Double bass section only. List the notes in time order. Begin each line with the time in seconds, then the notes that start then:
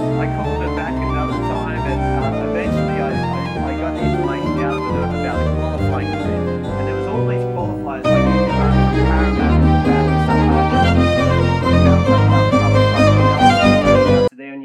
0.00 C2
0.44 D2
0.89 C2
1.34 A#1
1.78 C2
2.22 A1
2.67 D#2
3.12 F1
3.56 D#2
4.01 D2
4.45 D#2
4.90 F1
5.35 D#2
5.79 G1
6.24 F1
6.69 G1
7.14 B1
7.60 G#1
8.05 C2
8.49 C2
8.94 C2
9.40 D#2
9.85 D#2
10.29 D#2
10.74 F1
11.18 F1
11.63 F1
12.08 G#1
12.53 G#1
12.96 G#1
13.41 G1
13.63 G1
13.86 G1
14.08 G1